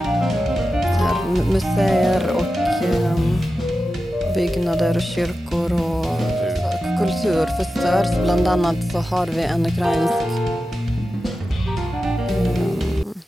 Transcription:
0.04 A#1 D4 F5, kick, ride
0.13 snare
0.20 C4 D#5, snare
0.30 C2 G#3 C#5, kick, snare, hi-hat pedal, ride
0.46 C4 D#5, kick, ride
0.56 G#1 A#3 D5, kick, snare, ride
0.72 D4 F5, kick
0.82 F1 F4 G#5, hi-hat pedal, ride
0.99 G#4 C6, ride
1.09 G1 G4 A#5, kick, ride
1.35 A1, kick, hi-hat pedal, ride
1.51 kick, ride
1.61 A#1 D#4 G5, kick, ride
1.77 D4 F5
1.87 C2 C4 D#5, kick, hi-hat pedal, ride
2.03 A#3 D5, snare, ride
2.13 D#2 G#3 C5, kick, ride
2.29 A#3 D5, ride
2.39 F#2 C4 D#5, kick, hi-hat pedal, ride
2.54 D4 F5, ride
2.66 G#2 D#4 F#5
2.81 F#3 A#4, snare
2.91 A2, snare, hi-hat pedal
3.06 mid tom
3.17 A#2, kick, snare, crash
3.33 muted upright bass stroke, kick
3.42 D2, kick, hi-hat pedal, ride
3.58 B4, snare
3.68 A#1 C5, kick, ride
3.85 F4, muted upright bass stroke
3.94 G1 A#4, kick, hi-hat pedal, ride
4.13 D5
4.21 F1 D#5, kick, ride
4.38 G4, muted upright bass stroke
4.47 G#1 C5, kick, hi-hat pedal, ride
4.62 D#5, muted upright bass stroke, ride
4.73 A#1 D5, kick, ride
4.99 B1, kick, hi-hat pedal, ride
5.08 snare
5.15 snare, ride
5.25 D#2, kick, ride
5.51 F2, kick, snare, hi-hat pedal, ride
5.67 kick
5.77 F#2, kick, snare, ride
5.93 kick
6.03 A#2 F#5, kick, hi-hat pedal, ride
6.19 D#5, snare, ride
6.29 G#2, kick, ride
6.55 F#2 F5, kick, hi-hat pedal, ride
6.71 ride
6.81 F2 D#4 F#5, kick
6.97 C4 D#5
7.07 D#2, kick, hi-hat pedal, ride
7.23 snare, ride
7.33 C#2 C#4 F5, kick, ride
7.49 kick, ride
7.60 C2, kick, hi-hat pedal, ride
7.75 C#4 F4 C5 C#5 F5, snare, ride
7.86 A#1
8.12 G#1 C4 D#4 G#4 C5 D#5, kick, hi-hat pedal, ride
8.28 ride
8.38 C2, kick, ride
8.63 A#1, kick, hi-hat pedal, ride
8.90 A1, kick, ride
9.16 B1, kick, hi-hat pedal, ride
9.32 muted upright bass stroke, snare, ride
9.42 A#1, kick, ride
9.68 F2, kick, hi-hat pedal, ride
9.84 G4 A#4 F5 G5 A#5, muted upright bass stroke, ride
9.94 G2, kick, ride
10.10 snare
10.20 A#2 F4 A4, kick, hi-hat pedal, ride
10.36 ride
10.46 C3, kick, ride
10.72 A#2, kick, hi-hat pedal, ride
10.88 kick, ride
10.98 A2, high tom
11.14 high tom
11.24 G2, snare, hi-hat pedal
11.40 floor tom
11.50 A#1, kick, crash
11.66 G4 A#5
11.76 C2 F4, kick, hi-hat pedal, ride
11.93 D4 F#5
12.03 A1 D4 G5, kick, ride
12.18 A#3 D5
12.28 A#1 G3 A#4, kick, hi-hat pedal, ride
12.45 D3 F4, ride
12.55 D#2 D#3 G4, kick, ride
12.81 C#2, kick, snare, hi-hat pedal, ride
12.97 kick, ride

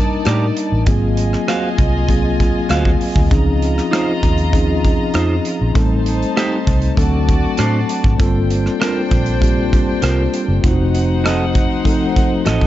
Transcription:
Already playing: G3 A#3 D4 D#4 A#4 D5 A5
0.25 A2 G4 A#4 D5, cross-stick, closed hi-hat
0.57 closed hi-hat
0.72 A1
0.86 G#1 F#3 A#3 C4 F4 G#4 D#5 G#5, kick, closed hi-hat
1.17 closed hi-hat
1.33 cross-stick
1.48 F#4 C5 F5, cross-stick, closed hi-hat
1.78 C2, kick, closed hi-hat
2.08 F#3 A#3 C4 F4 G#4, kick, closed hi-hat
2.40 kick, closed hi-hat
2.69 D2 F#4 C5 F5, cross-stick, closed hi-hat
2.85 kick
3.01 G#5, open hi-hat
3.16 D2, kick
3.31 C#2 E3 C4 C#4 D#4 F4 G#4 D#5 A#5, kick, closed hi-hat
3.37 F3
3.62 closed hi-hat
3.78 cross-stick, closed hi-hat
3.91 D#4 F4 C5, cross-stick, closed hi-hat
4.23 D#2, kick, closed hi-hat
4.38 closed hi-hat
4.53 F3 C4 C#4 D#4 G#4, kick, closed hi-hat
4.85 kick, closed hi-hat
5.14 F2 D#4 F4 C5, cross-stick, closed hi-hat
5.45 closed hi-hat
5.61 A#1
5.74 A1 G3 A3 C4 D#4 A4 C5 A5, kick, closed hi-hat
6.06 closed hi-hat
6.22 closed hi-hat
6.36 D#4 G4 C5, cross-stick, closed hi-hat
6.67 C2, kick, closed hi-hat
6.82 closed hi-hat
6.96 D2 F#3 A3 C4 D4 F#4 A4 D5 A5, kick, closed hi-hat
7.29 kick, closed hi-hat
7.57 A2 D4 F#4 C5, cross-stick, closed hi-hat
7.89 closed hi-hat
8.04 G#1, kick
8.18 G1 G3 A#3 C4 D4 F4 A4 C5 G5, kick, closed hi-hat
8.50 closed hi-hat
8.66 cross-stick
8.80 F4 A#4 C5, cross-stick, closed hi-hat
9.11 A#1, kick, closed hi-hat
9.26 closed hi-hat
9.41 G3 A#3 C4 F4 G4, kick, closed hi-hat
9.73 kick, closed hi-hat
10.02 C2 F4 A#4 C5, cross-stick, closed hi-hat
10.34 closed hi-hat
10.48 F#1
10.62 F1 F3 A3 C4 D#4 F4 C5 F#5, kick, closed hi-hat
10.71 F#4
10.95 closed hi-hat
11.24 F#4 A4 D#5, cross-stick, closed hi-hat
11.55 kick, closed hi-hat
11.84 F3 A3 C4 D#4 A4, kick, closed hi-hat
12.16 kick, closed hi-hat
12.45 A1 F#4 A4 D#5, cross-stick, closed hi-hat
12.61 kick

